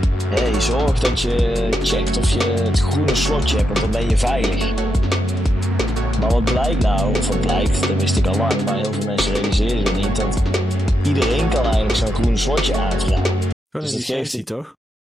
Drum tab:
HH |x-x-x-x-x-x-x-xx|x-x-x-x-x-x-x-xx|x-x-x-x-x-x-xxxx|x-x-x-x-x-x-x-xx|
SH |--x--xx---x---x-|--x--xx---x---x-|-xx--xx---x---x-|--x--xx---x---x-|
SD |----oo---o--o---|----oo-----oo---|----oo---o--o---|----oo-----oo---|
BD |o---------o--o--|o---------o-----|o---------o--o--|o---------o-----|

HH |x-x-x-x-x-x-x-xx|x-x-x-x-x-x-x-xx|x-x-x-x-x-x-xxxx|x-x-x-x-x-x-x-xx|
SH |--x--xx---x---x-|--x--xx---x---x-|-xx--xx--xx---x-|--x--xx---x---x-|
SD |----oo---o--o---|----oo-----oo---|----oo---o--oooo|----oo-----oo---|
BD |o---------o--o--|o---------o-----|o---------------|o---------o-----|

HH |x-x-x-x-x-x-x-xx|x-x-x-x-x-x-x-x-|
SH |--x--xx---x---x-|--x--xx---x---x-|
SD |----oo---o--o---|----oo-----oo---|
BD |o---------o--o--|o---------o-----|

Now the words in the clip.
hey, zorg dat je checkt of je het groene slotje hebt, want dan ben je veilig. Maar wat blijkt nou, of wat blijkt, dat wist ik al lang, maar heel veel mensen realiseren zich dat niet, dat iedereen kan eigenlijk zo'n groene slotje aanvragen. Dus een licentie, toch?